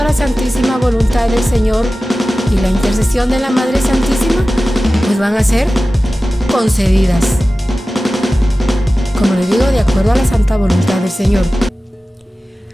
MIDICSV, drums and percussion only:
0, 0, Header, 1, 2, 480
1, 0, Start_track
1, 0, Tempo, 365854
1, 1317, Time_signature, 4, 2, 24, 8
1, 15333, End_track
2, 0, Start_track
2, 0, Title_t, "Drums"
2, 115, Note_on_c, 9, 46, 68
2, 117, Note_on_c, 9, 36, 92
2, 242, Note_on_c, 9, 38, 38
2, 247, Note_off_c, 9, 46, 0
2, 248, Note_off_c, 9, 36, 0
2, 355, Note_on_c, 9, 46, 82
2, 373, Note_off_c, 9, 38, 0
2, 482, Note_on_c, 9, 38, 58
2, 486, Note_off_c, 9, 46, 0
2, 595, Note_on_c, 9, 46, 65
2, 613, Note_off_c, 9, 38, 0
2, 722, Note_on_c, 9, 38, 42
2, 726, Note_off_c, 9, 46, 0
2, 835, Note_off_c, 9, 38, 0
2, 835, Note_on_c, 9, 38, 111
2, 835, Note_on_c, 9, 46, 87
2, 967, Note_off_c, 9, 38, 0
2, 967, Note_off_c, 9, 46, 0
2, 1076, Note_on_c, 9, 46, 69
2, 1077, Note_on_c, 9, 36, 93
2, 1201, Note_on_c, 9, 42, 45
2, 1208, Note_off_c, 9, 36, 0
2, 1208, Note_off_c, 9, 46, 0
2, 1316, Note_on_c, 9, 46, 83
2, 1317, Note_on_c, 9, 36, 102
2, 1332, Note_off_c, 9, 42, 0
2, 1442, Note_on_c, 9, 38, 41
2, 1447, Note_off_c, 9, 46, 0
2, 1448, Note_off_c, 9, 36, 0
2, 1556, Note_on_c, 9, 46, 69
2, 1573, Note_off_c, 9, 38, 0
2, 1682, Note_on_c, 9, 38, 53
2, 1687, Note_off_c, 9, 46, 0
2, 1796, Note_off_c, 9, 38, 0
2, 1796, Note_on_c, 9, 38, 116
2, 1796, Note_on_c, 9, 46, 85
2, 1922, Note_on_c, 9, 36, 91
2, 1927, Note_off_c, 9, 38, 0
2, 1927, Note_off_c, 9, 46, 0
2, 2036, Note_on_c, 9, 46, 68
2, 2037, Note_off_c, 9, 36, 0
2, 2037, Note_on_c, 9, 36, 90
2, 2168, Note_off_c, 9, 36, 0
2, 2168, Note_off_c, 9, 46, 0
2, 2276, Note_on_c, 9, 46, 81
2, 2403, Note_on_c, 9, 38, 55
2, 2407, Note_off_c, 9, 46, 0
2, 2518, Note_on_c, 9, 46, 68
2, 2534, Note_off_c, 9, 38, 0
2, 2643, Note_on_c, 9, 38, 41
2, 2649, Note_off_c, 9, 46, 0
2, 2759, Note_off_c, 9, 38, 0
2, 2759, Note_on_c, 9, 38, 101
2, 2759, Note_on_c, 9, 46, 78
2, 2885, Note_off_c, 9, 38, 0
2, 2885, Note_off_c, 9, 46, 0
2, 2885, Note_on_c, 9, 38, 102
2, 2885, Note_on_c, 9, 46, 78
2, 3000, Note_off_c, 9, 38, 0
2, 3000, Note_off_c, 9, 46, 0
2, 3000, Note_on_c, 9, 38, 98
2, 3000, Note_on_c, 9, 46, 80
2, 3126, Note_off_c, 9, 38, 0
2, 3126, Note_off_c, 9, 46, 0
2, 3126, Note_on_c, 9, 38, 102
2, 3126, Note_on_c, 9, 46, 76
2, 3239, Note_on_c, 9, 36, 104
2, 3242, Note_off_c, 9, 46, 0
2, 3242, Note_on_c, 9, 46, 83
2, 3257, Note_off_c, 9, 38, 0
2, 3368, Note_on_c, 9, 38, 52
2, 3370, Note_off_c, 9, 36, 0
2, 3373, Note_off_c, 9, 46, 0
2, 3481, Note_on_c, 9, 46, 69
2, 3499, Note_off_c, 9, 38, 0
2, 3606, Note_on_c, 9, 38, 55
2, 3612, Note_off_c, 9, 46, 0
2, 3720, Note_off_c, 9, 38, 0
2, 3720, Note_on_c, 9, 38, 113
2, 3720, Note_on_c, 9, 46, 86
2, 3851, Note_off_c, 9, 38, 0
2, 3851, Note_off_c, 9, 46, 0
2, 3959, Note_on_c, 9, 36, 93
2, 3959, Note_on_c, 9, 46, 69
2, 4090, Note_off_c, 9, 36, 0
2, 4091, Note_off_c, 9, 46, 0
2, 4201, Note_on_c, 9, 46, 81
2, 4325, Note_on_c, 9, 38, 55
2, 4332, Note_off_c, 9, 46, 0
2, 4441, Note_on_c, 9, 46, 67
2, 4456, Note_off_c, 9, 38, 0
2, 4565, Note_on_c, 9, 38, 41
2, 4573, Note_off_c, 9, 46, 0
2, 4679, Note_off_c, 9, 38, 0
2, 4679, Note_on_c, 9, 38, 113
2, 4679, Note_on_c, 9, 46, 83
2, 4810, Note_off_c, 9, 38, 0
2, 4810, Note_off_c, 9, 46, 0
2, 4921, Note_on_c, 9, 38, 101
2, 4921, Note_on_c, 9, 46, 78
2, 5046, Note_off_c, 9, 38, 0
2, 5046, Note_off_c, 9, 46, 0
2, 5046, Note_on_c, 9, 38, 104
2, 5046, Note_on_c, 9, 46, 79
2, 5161, Note_off_c, 9, 38, 0
2, 5161, Note_off_c, 9, 46, 0
2, 5161, Note_on_c, 9, 38, 104
2, 5161, Note_on_c, 9, 46, 75
2, 5285, Note_off_c, 9, 38, 0
2, 5285, Note_off_c, 9, 46, 0
2, 5285, Note_on_c, 9, 38, 104
2, 5285, Note_on_c, 9, 46, 76
2, 5400, Note_off_c, 9, 38, 0
2, 5400, Note_off_c, 9, 46, 0
2, 5400, Note_on_c, 9, 38, 104
2, 5400, Note_on_c, 9, 46, 78
2, 5526, Note_off_c, 9, 38, 0
2, 5526, Note_off_c, 9, 46, 0
2, 5526, Note_on_c, 9, 38, 102
2, 5526, Note_on_c, 9, 46, 78
2, 5639, Note_off_c, 9, 38, 0
2, 5639, Note_off_c, 9, 46, 0
2, 5639, Note_on_c, 9, 38, 117
2, 5639, Note_on_c, 9, 46, 88
2, 5764, Note_on_c, 9, 36, 89
2, 5771, Note_off_c, 9, 38, 0
2, 5771, Note_off_c, 9, 46, 0
2, 5878, Note_on_c, 9, 38, 100
2, 5878, Note_on_c, 9, 46, 77
2, 5895, Note_off_c, 9, 36, 0
2, 6004, Note_off_c, 9, 38, 0
2, 6004, Note_off_c, 9, 46, 0
2, 6004, Note_on_c, 9, 38, 103
2, 6004, Note_on_c, 9, 46, 77
2, 6119, Note_off_c, 9, 38, 0
2, 6119, Note_off_c, 9, 46, 0
2, 6119, Note_on_c, 9, 38, 96
2, 6119, Note_on_c, 9, 46, 74
2, 6243, Note_off_c, 9, 38, 0
2, 6243, Note_off_c, 9, 46, 0
2, 6243, Note_on_c, 9, 38, 102
2, 6243, Note_on_c, 9, 46, 79
2, 6358, Note_off_c, 9, 38, 0
2, 6358, Note_off_c, 9, 46, 0
2, 6358, Note_on_c, 9, 38, 99
2, 6358, Note_on_c, 9, 46, 77
2, 6483, Note_off_c, 9, 38, 0
2, 6483, Note_off_c, 9, 46, 0
2, 6483, Note_on_c, 9, 38, 104
2, 6483, Note_on_c, 9, 46, 74
2, 6597, Note_off_c, 9, 38, 0
2, 6597, Note_off_c, 9, 46, 0
2, 6597, Note_on_c, 9, 38, 105
2, 6597, Note_on_c, 9, 46, 76
2, 6728, Note_off_c, 9, 38, 0
2, 6728, Note_off_c, 9, 46, 0
2, 7078, Note_on_c, 9, 36, 103
2, 7078, Note_on_c, 9, 46, 86
2, 7204, Note_on_c, 9, 38, 50
2, 7209, Note_off_c, 9, 46, 0
2, 7210, Note_off_c, 9, 36, 0
2, 7319, Note_on_c, 9, 46, 68
2, 7335, Note_off_c, 9, 38, 0
2, 7442, Note_on_c, 9, 38, 56
2, 7450, Note_off_c, 9, 46, 0
2, 7557, Note_off_c, 9, 38, 0
2, 7557, Note_on_c, 9, 38, 117
2, 7557, Note_on_c, 9, 46, 83
2, 7688, Note_off_c, 9, 38, 0
2, 7688, Note_off_c, 9, 46, 0
2, 7797, Note_on_c, 9, 46, 68
2, 7798, Note_on_c, 9, 36, 97
2, 7924, Note_on_c, 9, 38, 39
2, 7928, Note_off_c, 9, 46, 0
2, 7929, Note_off_c, 9, 36, 0
2, 8038, Note_on_c, 9, 46, 86
2, 8056, Note_off_c, 9, 38, 0
2, 8164, Note_on_c, 9, 38, 57
2, 8170, Note_off_c, 9, 46, 0
2, 8280, Note_on_c, 9, 46, 67
2, 8295, Note_off_c, 9, 38, 0
2, 8405, Note_on_c, 9, 38, 43
2, 8411, Note_off_c, 9, 46, 0
2, 8519, Note_off_c, 9, 38, 0
2, 8519, Note_on_c, 9, 38, 116
2, 8519, Note_on_c, 9, 46, 86
2, 8650, Note_off_c, 9, 38, 0
2, 8650, Note_off_c, 9, 46, 0
2, 8758, Note_on_c, 9, 36, 92
2, 8760, Note_on_c, 9, 46, 66
2, 8884, Note_on_c, 9, 42, 44
2, 8890, Note_off_c, 9, 36, 0
2, 8892, Note_off_c, 9, 46, 0
2, 8998, Note_on_c, 9, 36, 108
2, 8998, Note_on_c, 9, 46, 84
2, 9016, Note_off_c, 9, 42, 0
2, 9125, Note_on_c, 9, 38, 43
2, 9129, Note_off_c, 9, 36, 0
2, 9130, Note_off_c, 9, 46, 0
2, 9239, Note_on_c, 9, 46, 69
2, 9256, Note_off_c, 9, 38, 0
2, 9365, Note_on_c, 9, 38, 51
2, 9370, Note_off_c, 9, 46, 0
2, 9479, Note_off_c, 9, 38, 0
2, 9479, Note_on_c, 9, 38, 116
2, 9479, Note_on_c, 9, 46, 89
2, 9603, Note_on_c, 9, 36, 90
2, 9610, Note_off_c, 9, 38, 0
2, 9610, Note_off_c, 9, 46, 0
2, 9718, Note_off_c, 9, 36, 0
2, 9718, Note_on_c, 9, 36, 94
2, 9720, Note_on_c, 9, 46, 66
2, 9849, Note_off_c, 9, 36, 0
2, 9851, Note_off_c, 9, 46, 0
2, 9959, Note_on_c, 9, 46, 83
2, 10087, Note_on_c, 9, 38, 57
2, 10090, Note_off_c, 9, 46, 0
2, 10202, Note_on_c, 9, 46, 65
2, 10218, Note_off_c, 9, 38, 0
2, 10326, Note_on_c, 9, 38, 41
2, 10333, Note_off_c, 9, 46, 0
2, 10440, Note_off_c, 9, 38, 0
2, 10440, Note_on_c, 9, 38, 101
2, 10440, Note_on_c, 9, 46, 79
2, 10564, Note_off_c, 9, 38, 0
2, 10564, Note_off_c, 9, 46, 0
2, 10564, Note_on_c, 9, 38, 104
2, 10564, Note_on_c, 9, 46, 80
2, 10677, Note_off_c, 9, 38, 0
2, 10677, Note_off_c, 9, 46, 0
2, 10677, Note_on_c, 9, 38, 104
2, 10677, Note_on_c, 9, 46, 78
2, 10803, Note_off_c, 9, 38, 0
2, 10803, Note_off_c, 9, 46, 0
2, 10803, Note_on_c, 9, 38, 107
2, 10803, Note_on_c, 9, 46, 79
2, 10918, Note_off_c, 9, 46, 0
2, 10918, Note_on_c, 9, 36, 108
2, 10918, Note_on_c, 9, 46, 85
2, 10934, Note_off_c, 9, 38, 0
2, 11044, Note_on_c, 9, 38, 50
2, 11049, Note_off_c, 9, 36, 0
2, 11049, Note_off_c, 9, 46, 0
2, 11156, Note_on_c, 9, 46, 69
2, 11175, Note_off_c, 9, 38, 0
2, 11284, Note_on_c, 9, 38, 55
2, 11288, Note_off_c, 9, 46, 0
2, 11397, Note_off_c, 9, 38, 0
2, 11397, Note_on_c, 9, 38, 118
2, 11397, Note_on_c, 9, 46, 86
2, 11528, Note_off_c, 9, 38, 0
2, 11528, Note_off_c, 9, 46, 0
2, 11638, Note_on_c, 9, 36, 90
2, 11638, Note_on_c, 9, 46, 68
2, 11764, Note_on_c, 9, 38, 38
2, 11769, Note_off_c, 9, 36, 0
2, 11769, Note_off_c, 9, 46, 0
2, 11879, Note_on_c, 9, 46, 81
2, 11895, Note_off_c, 9, 38, 0
2, 12005, Note_on_c, 9, 38, 56
2, 12011, Note_off_c, 9, 46, 0
2, 12120, Note_off_c, 9, 38, 0
2, 12120, Note_on_c, 9, 38, 105
2, 12120, Note_on_c, 9, 46, 78
2, 12252, Note_off_c, 9, 38, 0
2, 12252, Note_off_c, 9, 46, 0
2, 12361, Note_on_c, 9, 46, 71
2, 12486, Note_off_c, 9, 46, 0
2, 12486, Note_on_c, 9, 38, 106
2, 12486, Note_on_c, 9, 46, 77
2, 12601, Note_off_c, 9, 38, 0
2, 12601, Note_off_c, 9, 46, 0
2, 12601, Note_on_c, 9, 38, 102
2, 12601, Note_on_c, 9, 46, 77
2, 12732, Note_off_c, 9, 38, 0
2, 12732, Note_off_c, 9, 46, 0
2, 12839, Note_on_c, 9, 36, 87
2, 12840, Note_on_c, 9, 46, 59
2, 12966, Note_off_c, 9, 46, 0
2, 12966, Note_on_c, 9, 38, 106
2, 12966, Note_on_c, 9, 46, 79
2, 12970, Note_off_c, 9, 36, 0
2, 13097, Note_off_c, 9, 38, 0
2, 13097, Note_off_c, 9, 46, 0
2, 13204, Note_on_c, 9, 36, 84
2, 13205, Note_on_c, 9, 46, 63
2, 13321, Note_off_c, 9, 46, 0
2, 13321, Note_on_c, 9, 38, 112
2, 13321, Note_on_c, 9, 46, 89
2, 13336, Note_off_c, 9, 36, 0
2, 13445, Note_on_c, 9, 36, 93
2, 13452, Note_off_c, 9, 38, 0
2, 13452, Note_off_c, 9, 46, 0
2, 13559, Note_off_c, 9, 36, 0
2, 13559, Note_on_c, 9, 36, 94
2, 13561, Note_on_c, 9, 46, 65
2, 13690, Note_off_c, 9, 36, 0
2, 13692, Note_off_c, 9, 46, 0
2, 14038, Note_on_c, 9, 38, 99
2, 14038, Note_on_c, 9, 46, 80
2, 14166, Note_off_c, 9, 38, 0
2, 14166, Note_on_c, 9, 38, 41
2, 14169, Note_off_c, 9, 46, 0
2, 14279, Note_off_c, 9, 38, 0
2, 14279, Note_on_c, 9, 38, 113
2, 14279, Note_on_c, 9, 46, 88
2, 14410, Note_off_c, 9, 38, 0
2, 14410, Note_off_c, 9, 46, 0
2, 14518, Note_on_c, 9, 46, 79
2, 14650, Note_off_c, 9, 46, 0
2, 14757, Note_on_c, 9, 46, 85
2, 14758, Note_on_c, 9, 36, 109
2, 14883, Note_on_c, 9, 38, 51
2, 14888, Note_off_c, 9, 46, 0
2, 14889, Note_off_c, 9, 36, 0
2, 14998, Note_on_c, 9, 46, 70
2, 15014, Note_off_c, 9, 38, 0
2, 15123, Note_on_c, 9, 38, 54
2, 15130, Note_off_c, 9, 46, 0
2, 15238, Note_off_c, 9, 38, 0
2, 15238, Note_on_c, 9, 38, 120
2, 15238, Note_on_c, 9, 46, 89
2, 15333, Note_off_c, 9, 38, 0
2, 15333, Note_off_c, 9, 46, 0
2, 15333, End_track
0, 0, End_of_file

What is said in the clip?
a la santísima voluntad del Señor y la intercesión de la Madre Santísima, pues van a ser concedidas. Como le digo, de acuerdo a la santa voluntad del Señor.